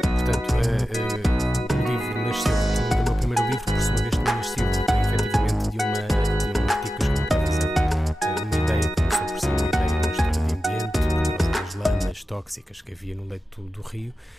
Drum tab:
CC |----------------|x---------------|----------------|----------------|
HH |--x---x---x-----|--x---x---x---x-|--x---x---x---x-|--x---x---x---x-|
SH |xxxxxxxxxxxx----|xxxxxxxxxxxxxxxx|xxxxxxxxxxxxxxxx|xxxxxxxxxxxxxxxx|
CP |----------------|------------x---|------------x---|------------x---|
SD |--r--------r----|----r--r----r---|--r--------rr---|----r--r----r---|
BD |o--o----o-------|o--o-------o----|o--o----o-----o-|o--o-------o----|

CC |----------------|
HH |--x---x---x---x-|
SH |xxxxxxxxxxxxxxxx|
CP |------------x---|
SD |--r--------rr---|
BD |o--o----o--o--o-|